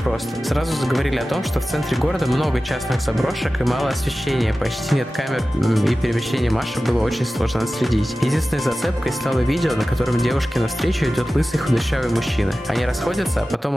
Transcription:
Already playing: A#1 D3 A#3 C4 D4 G4 A4 C5 G5
0.22 A#2, open hi-hat
0.29 closed hi-hat
0.35 A#2 D3 A#3 C4 G4, closed hi-hat
0.46 A#1 D3 A#3 C4 D4 A4 C5, kick, closed hi-hat
0.71 A#2 D4 A4 C5, open hi-hat
0.84 A#2, closed hi-hat
0.96 A#1, kick, clap, closed hi-hat
1.08 D3 A#3 C4 A4
1.20 A#2 D3 A#3 C4 A4, muted clean electric guitar stroke, open hi-hat
1.33 A#2, closed hi-hat
1.44 D#2 D#3 G3 D4 F4 G4 D5, kick, closed hi-hat
1.69 A#1 D#3 G3 D4 F4, open hi-hat
1.82 A#1 F4 G4 C5, closed hi-hat
1.94 D#2, kick, clap, closed hi-hat
2.18 A#1, open hi-hat
2.25 closed hi-hat
2.31 A#1 D#3 G3 D4 F4, closed hi-hat
2.43 D#2 D#3 G3 D4 F4 G4 D5, kick, closed hi-hat
2.68 A#1 F4 G4 D5, open hi-hat
2.81 A#1, closed hi-hat
2.93 D#2, kick, clap, closed hi-hat
3.05 D#3 G3 D4 F4
3.17 A#1 D#3 G3 D4 F4, muted clean electric guitar stroke, open hi-hat
3.30 A#1, closed hi-hat
3.42 D#2 D#3 G3 D4 F4 G4 D5, kick, closed hi-hat
3.66 A#1 D#3 G3 D4 F4, open hi-hat
3.79 A#1 F4 G4 D5, closed hi-hat
3.91 D#2, kick, clap, closed hi-hat
4.16 A#1, open hi-hat
4.22 closed hi-hat
4.28 A#1 D#3 G3 D4 F4, closed hi-hat
4.40 D#2 D4 F4 G4 A#4, kick, closed hi-hat
4.54 clap
4.65 A#1 F4 G4 D5, open hi-hat
4.78 A#1 D#3 G3 D4 G4, closed hi-hat
4.90 clap, closed hi-hat
5.14 muted clean electric guitar stroke, open hi-hat
5.27 D#3 G3 D4 F4, closed hi-hat
5.38 A#1 D3 A#3 C4 D4 A4 C5 C6, kick, closed hi-hat, cabasa
5.52 cabasa
5.63 A#2 D3 A#3 C4 A4, open hi-hat
5.76 A#2 D4 A4 D5, closed hi-hat, cabasa
5.88 A#1, kick, clap, closed hi-hat, cabasa
6.01 cabasa
6.12 A#2, open hi-hat
6.19 closed hi-hat
6.25 A#2 D3 A#3 C4 G4, closed hi-hat, cabasa
6.37 A#1 D3 A#3 C4 D4 A4 D5, kick, closed hi-hat, cabasa
6.50 finger snap, cabasa
6.62 A#2 D4 A4 D5, open hi-hat
6.75 A#2, closed hi-hat, cabasa
6.86 A#1, kick, clap, closed hi-hat, cabasa
6.99 D3 A#3 C4 A4, cabasa
7.10 A#2 D3 A#3 C4 A4, muted clean electric guitar stroke, open hi-hat
7.24 A#2, closed hi-hat, cabasa
7.35 A#1 D3 A#3 C4 D4 A4 C5, kick, closed hi-hat, cabasa
7.49 cabasa
7.59 A#2 D3 A#3 C4 A4, open hi-hat
7.72 A#2 D4 A4 D5, closed hi-hat, cabasa
7.85 A#1, kick, clap, closed hi-hat, cabasa
7.98 cabasa
8.09 A#2, open hi-hat
8.16 closed hi-hat
8.22 A#2 D3 A#3 C4 G4, finger snap, closed hi-hat, cabasa
8.34 A#1 D3 A#3 C4 D4 A4 C5, kick, closed hi-hat, cabasa
8.47 cabasa
8.58 A#2 D4 A4 C5, open hi-hat
8.71 A#2, closed hi-hat, cabasa
8.83 A#1, kick, clap, closed hi-hat, cabasa
8.96 D3 A#3 C4 A4, cabasa
9.07 A#2 D3 A#3 C4 A4, muted clean electric guitar stroke, open hi-hat
9.20 A#2, finger snap, closed hi-hat, cabasa
9.32 D#2 D#3 G3 D4 F4 G4 D5, kick, closed hi-hat, cabasa
9.46 cabasa
9.56 A#1 D#3 G3 F4, open hi-hat
9.69 A#1 F4 G4 D#5, closed hi-hat, cabasa
9.81 D#2, kick, clap, closed hi-hat, cabasa
9.95 cabasa
10.06 A#1, open hi-hat
10.12 closed hi-hat
10.19 A#1 D#3 G3 D4 F4, closed hi-hat, cabasa
10.30 D#3 G3 D4 F4 G4 D5, kick, closed hi-hat, cabasa
10.44 finger snap, cabasa
10.55 A#1 F4 G4 F5, open hi-hat
10.68 A#1, closed hi-hat, cabasa
10.80 D#2, kick, clap, closed hi-hat, cabasa
10.92 D#3 G3 D4 F4, cabasa
11.04 A#1 D#3 G3 D4 F4, muted clean electric guitar stroke, open hi-hat
11.17 A#1, closed hi-hat, cabasa
11.29 D#2 D#3 G3 D4 F4 G4 A4, kick, closed hi-hat, cabasa
11.42 cabasa
11.53 A#1 D#3 G3 D4 F4, open hi-hat
11.66 A#1 F4 G4 D5, closed hi-hat, cabasa
11.78 D#2, kick, clap, closed hi-hat, cabasa
11.91 cabasa
12.02 A#1, open hi-hat
12.09 closed hi-hat
12.15 A#1 D#3 G3 D4 F4, finger snap, closed hi-hat, cabasa
12.27 D#2 D#3 G3 D4 F4 G4 D5, kick, closed hi-hat, cabasa
12.40 cabasa
12.52 A#1 F4 G4 D5, open hi-hat
12.65 A#1, closed hi-hat, cabasa
12.76 kick, clap, closed hi-hat, cabasa
12.89 D#3 G3 D4 F4, cabasa
13.01 A#1 D#3 G3 D4 F4, muted clean electric guitar stroke, open hi-hat
13.14 A#1, finger snap, closed hi-hat, cabasa
13.25 D3 A#3 C4 D4 A4 C5 F5 F6, kick, closed hi-hat, cabasa
13.39 cabasa
13.49 A#2 D3 A#3 C4 A4, open hi-hat

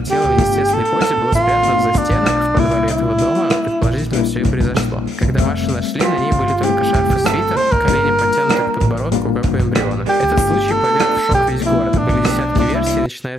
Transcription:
Already playing: G3 A#3 D4 F4
0.07 G4, open hi-hat, high conga
0.22 D2, closed hi-hat
0.37 G1 A3 B3 D4 F4, kick, closed hi-hat, muted conga
0.69 closed hi-hat
0.74 A4
0.85 closed hi-hat
1.01 cross-stick, closed hi-hat, high conga
1.17 muted fingered electric bass stroke
1.32 A1 F4, kick, closed hi-hat, muted conga
1.49 closed hi-hat
1.62 G1 A3 B3 D4 F4, closed hi-hat, muted conga
1.94 D4, kick, cross-stick, closed hi-hat, muted conga
2.11 A1, kick, closed hi-hat
2.25 B1, cross-stick, closed hi-hat, high conga
2.56 C2 G3 A#3 D4 E4, kick, open hi-hat, high conga
2.71 closed hi-hat
2.88 E4, closed hi-hat, muted conga
3.19 closed hi-hat
3.35 closed hi-hat
3.50 cross-stick, closed hi-hat, high conga
3.67 muted fingered electric bass stroke, closed hi-hat
3.82 A#1, kick, closed hi-hat, muted conga
3.98 closed hi-hat
4.12 G3 A#3 D4 E4, closed hi-hat, muted conga
4.44 C2, kick, cross-stick, closed hi-hat, muted conga
4.61 kick, closed hi-hat
4.74 A#1, cross-stick, closed hi-hat, high conga
5.06 open hi-hat, high conga
5.22 C2, kick, closed hi-hat
5.37 F1 G3 A3 C4 E5, kick, closed hi-hat, muted conga
5.69 closed hi-hat
5.85 closed hi-hat
5.99 E3 A3 C4 F4 G4, cross-stick, closed hi-hat, high conga
6.18 muted fingered electric bass stroke, closed hi-hat
6.31 G1, kick, closed hi-hat, muted conga
6.48 closed hi-hat
6.62 G3 G#3 C4 E4 G4, closed hi-hat, muted conga
6.69 A3
6.94 F1, kick, cross-stick, closed hi-hat, muted conga
7.10 kick, closed hi-hat
7.25 G1 E3 A3 C4 G4 A4, cross-stick, closed hi-hat, high conga
7.42 closed hi-hat
7.56 C5, open hi-hat, high conga
7.72 D2 A#4, kick, closed hi-hat
7.86 G1 G3 A#3 D4 F4, kick, closed hi-hat, muted conga
8.19 closed hi-hat
8.35 closed hi-hat
8.49 G3 A#3 D4 G4, cross-stick, closed hi-hat, high conga
8.67 muted fingered electric bass stroke
8.80 A1, kick, closed hi-hat, muted conga
8.97 closed hi-hat
9.12 G3 A#3 D4 F4, closed hi-hat, low conga
9.43 G1, kick, cross-stick, closed hi-hat, muted conga
9.60 kick, closed hi-hat
9.75 A1 G3 A#3 D4 G4, cross-stick, closed hi-hat, high conga
9.91 closed hi-hat
10.06 G3 A#3 D4 G4, open hi-hat, high conga
10.21 D2, closed hi-hat
10.36 G1 A3 B3 D4 E4, kick, closed hi-hat, muted conga
10.46 F4
10.53 closed hi-hat
10.68 A4, closed hi-hat
10.84 closed hi-hat
11.00 F3 B3 D4 G4, cross-stick, closed hi-hat, high conga
11.16 muted fingered electric bass stroke
11.31 B1 G4, kick, closed hi-hat, muted conga
11.47 closed hi-hat
11.60 F3 A3 B3 D4, closed hi-hat, muted conga
11.67 E4
11.93 A1, kick, closed hi-hat, muted conga
11.97 D4
12.09 kick, closed hi-hat
12.24 B1 F3 B3 D4 G4, cross-stick, closed hi-hat, high conga
12.41 closed hi-hat
12.55 C2 G3 A#3 D4 E4, kick, open hi-hat, high conga
12.60 D4
12.70 closed hi-hat
12.75 E4
12.86 closed hi-hat, muted conga

